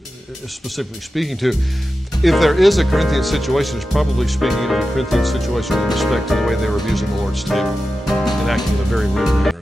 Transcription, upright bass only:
X:1
M:4/4
L:1/8
Q:"Swing" 1/4=202
K:Fdor
V:1 name="Upright bass" clef=bass
z8 | z2 C,,3 z C,,2- | C,, z C,,3 z C,,2- | C,, z C,,3 z C,,2- |
C,, z C,,3 z C,,2- | C,, z C,,3 z C,,2- | C,, z C,,3 z C,,2- | C,, z C,,3 z C,,2 |]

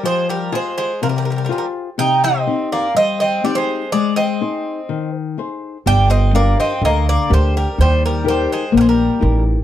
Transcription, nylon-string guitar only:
X:1
M:4/4
L:1/8
Q:1/4=124
K:Gphr
V:1 name="Nylon-string guitar"
F,2 [FAc]2 C,2 [FAc]2 | C,2 [CEG]2 G,2 [CEG]2 | A,2 [EAc]2 E,2 [EAc]2 | G,2 [DGB]2 D,2 [DGB]2 |
E,2 [EGB]2 B,2 [EGB]2 |]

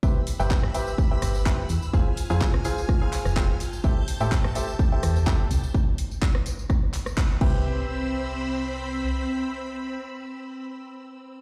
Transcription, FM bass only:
X:1
M:4/4
L:1/16
Q:"Swing 16ths" 1/4=126
K:C
V:1 name="FM bass" clef=bass
C,, z2 G,,, z G,,, z4 G,,,3 z E,, z | F,,, z2 F,, z C,, z4 z F,,,2 z3 | A,,, z2 A,, z G,,, z4 E,,3 z C,, z | z12 z2 C,,2- |
C,,12 z4 | z16 |]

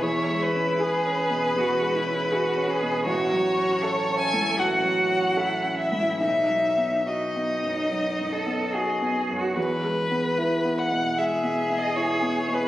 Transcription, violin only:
X:1
M:4/4
L:1/16
Q:1/4=76
K:E
V:1 name="Violin"
c2 B12- B2 | c6 g2 f6 e2 | e4 d8- d2 z2 | B6 f2 e3 d c3 B |]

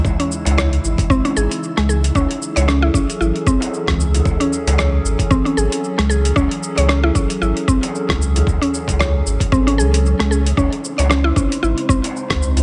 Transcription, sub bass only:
X:1
M:4/4
L:1/16
Q:"Swing 16ths" 1/4=114
K:F#dor
V:1 name="Sub bass" clef=bass
C,, z2 C,,3 G,,, z G,,, z G,,, z2 C,,3 | C,, z2 C,,3 G,,, z G,,, z G,,, z2 C,,3 | C,, z2 C,,3 G,,, z G,,, z G,,, z2 C,,3 | C,, z2 C,,3 G,,, z G,,, z G,,, z2 C,,3 |
C,, z2 C,,3 G,,, z G,,,2 C,,3 C,,3 | C,, z2 C,,3 G,,, z G,,, z G,,, z2 C,,3 |]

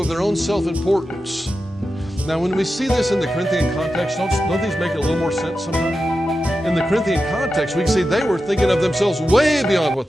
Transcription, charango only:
X:1
M:2/4
L:1/16
Q:1/4=84
K:Bphr
V:1 name="Charango"
z8 | z8 | [B^df]2 [Bdf] [df] [Bdf]2 [Bdf] [df] | [GBdgb]2 [Bdgb] [Bdb] [Bdgb]2 [Bdgb] [Bdb] |
[EBegb]2 [Eegb] [Eeb] [Eegb]2 [Eegb] [Eeb] | [Adf]2 [Adf] [df] [Adf]2 [Adf] [df] | [B^df]2 [Bdf] [df] [Bdf]2 [Bdf] [df] |]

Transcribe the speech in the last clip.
of their own self importance. Now, when we see this in the Corinthian context, don't, don't these make a little more sense sometimes? In the Corinthian context, we can see they were thinking of themselves way beyond what